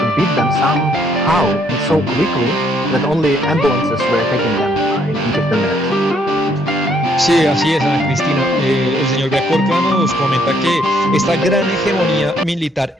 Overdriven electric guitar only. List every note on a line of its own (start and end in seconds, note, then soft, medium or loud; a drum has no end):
0.18 0.35 D3 loud
0.18 0.37 A3 medium
0.18 0.37 D4 loud
0.36 0.52 G2 medium
0.36 0.52 D3 medium
0.55 0.72 G2 medium
0.55 0.73 D3 loud
0.55 0.74 G3 medium
0.74 0.89 G2 medium
0.74 0.90 D3 medium
0.93 1.30 F2 medium
0.93 1.31 C3 medium
0.93 1.32 F3 loud
1.31 1.50 G2 medium
1.31 1.50 D3 loud
1.31 1.50 G3 medium
1.51 muted overdriven electric guitar stroke medium
1.69 1.87 D3 medium
1.69 1.88 A3 medium
1.69 1.88 D4 loud
1.88 2.04 G2 medium
1.88 2.04 D3 medium
2.07 2.45 F3 medium
2.07 2.46 C4 medium
2.07 2.46 F4 loud
2.45 2.83 C3 medium
2.45 2.84 G3 medium
2.45 2.84 C4 loud
2.84 3.03 G2 medium
2.84 3.03 D3 medium
2.84 3.03 G3 medium
3.04 muted overdriven electric guitar stroke soft
3.23 3.40 D3 medium
3.23 3.41 A3 loud
3.23 3.42 D4 medium
3.41 3.57 G2 medium
3.41 3.57 D3 medium
3.62 3.79 G2 medium
3.62 3.79 D3 medium
3.62 3.80 G3 medium
3.81 3.96 G2 medium
3.81 3.96 D3 medium
3.99 4.36 F2 medium
3.99 4.37 C3 medium
3.99 4.37 F3 medium
4.37 4.55 G2 medium
4.37 4.56 D3 medium
4.37 4.56 G3 loud
4.57 muted overdriven electric guitar stroke medium
4.76 4.94 D3 medium
4.76 4.94 A3 medium
4.76 4.95 D4 loud
4.95 5.10 G2 medium
4.95 5.10 D3 medium
5.14 5.32 G2 medium
5.14 5.33 D3 medium
5.14 5.33 G3 medium
5.34 5.48 G2 medium
5.34 5.49 D3 medium
5.53 5.89 F2 medium
5.53 5.90 C3 medium
5.53 5.90 F3 medium
5.90 6.08 G2 medium
5.90 6.09 D3 medium
5.90 6.09 G3 loud
6.10 muted overdriven electric guitar stroke medium
6.27 6.46 D3 medium
6.27 6.47 A3 medium
6.27 6.47 D4 loud
6.47 6.63 G2 medium
6.47 6.63 D3 medium
6.66 6.84 G2 medium
6.66 6.85 D3 medium
6.66 6.85 G3 medium
6.85 7.01 G2 medium
6.85 7.01 D3 medium
7.03 7.42 F2 medium
7.03 7.42 C3 medium
7.03 7.42 F3 medium
7.42 7.60 G2 medium
7.42 7.61 D3 medium
7.42 7.61 G3 medium
7.61 muted overdriven electric guitar stroke medium
7.80 7.99 D3 medium
7.80 7.99 A3 medium
7.80 8.00 D4 medium
7.99 8.15 G2 medium
7.99 8.15 D3 medium
8.18 8.57 F3 medium
8.18 8.58 C4 medium
8.18 8.58 F4 medium
8.57 8.93 C3 medium
8.57 8.94 G3 medium
8.57 8.94 C4 medium
8.94 9.13 C3 medium
8.94 9.14 G3 medium
8.94 9.14 C4 loud
9.15 muted overdriven electric guitar stroke medium
9.32 9.50 G3 medium
9.32 9.52 D4 medium
9.32 9.52 G4 loud
9.52 9.67 C3 medium
9.52 9.67 G3 medium
9.71 9.88 C3 medium
9.71 9.88 G3 medium
9.71 9.90 C4 loud
9.89 10.05 C3 medium
9.89 10.05 G3 medium
10.08 10.46 A#2 medium
10.08 10.47 F3 medium
10.08 10.47 A#3 medium
10.47 10.64 C3 medium
10.47 10.66 G3 medium
10.47 10.66 C4 medium
10.66 muted overdriven electric guitar stroke medium
10.84 11.03 G3 medium
10.84 11.03 D4 medium
10.84 11.03 G4 loud
11.04 11.19 C3 medium
11.04 11.20 G3 medium
11.23 11.41 C3 medium
11.23 11.41 G3 medium
11.23 11.42 C4 medium
11.42 11.58 C3 medium
11.42 11.58 G3 medium
11.61 11.99 A#2 medium
11.61 11.99 F3 medium
11.61 12.00 A#3 medium
12.00 12.18 A2 medium
12.00 12.18 E3 medium
12.00 12.19 A3 loud
12.18 muted overdriven electric guitar stroke medium
12.37 12.43 F3 medium
12.37 12.43 C4 loud
12.37 12.43 F4 loud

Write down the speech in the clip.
to beat them somehow and so quickly that only ambulances were taking them uh, in, in 15 minutes. Sí, así es, Ana Cristina. Eh, el señor Viacorca nos comenta que esta gran hegemonía militar